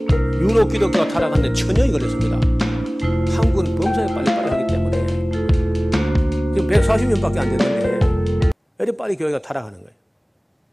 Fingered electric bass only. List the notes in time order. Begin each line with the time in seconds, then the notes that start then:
0.10 C2
1.18 muted fingered electric bass stroke
1.36 A#1
2.19 A#1
3.03 F1
4.51 muted fingered electric bass stroke
4.69 F1
5.50 E1
5.94 D2
6.76 G1
7.84 muted fingered electric bass stroke
8.02 F1
8.43 F1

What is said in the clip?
유럽 기독교가 타락한 데 천년이 걸렸습니다. 한국은 범사에 빨리빨리 하기 때문에 예. 지금 140년밖에 안 됐는데 이렇게 빨리 교회가 타락하는